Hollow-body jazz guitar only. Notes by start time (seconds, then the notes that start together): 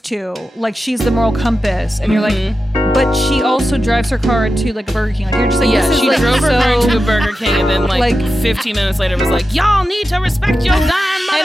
1.00 D#3 A#3 C#4 F#4
2.09 F3 G#3 D4
3.59 F#3 C4 D#4
4.23 D3 A3 C4 F#4
6.18 D#3 C#4 F#4 A#4
6.82 G#3 D4 F4
8.10 F#3 C4 D#4
10.49 B3 F4 A#4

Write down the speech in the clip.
to. Like she's the moral compass, and you're like, Mhm. But she also drives her car into like a Burger King. Like you're just like, yeah, this is she like drove her so. car into a Burger King, and then like, Like- 15 minutes later was like, "Y'all need to respect your dying I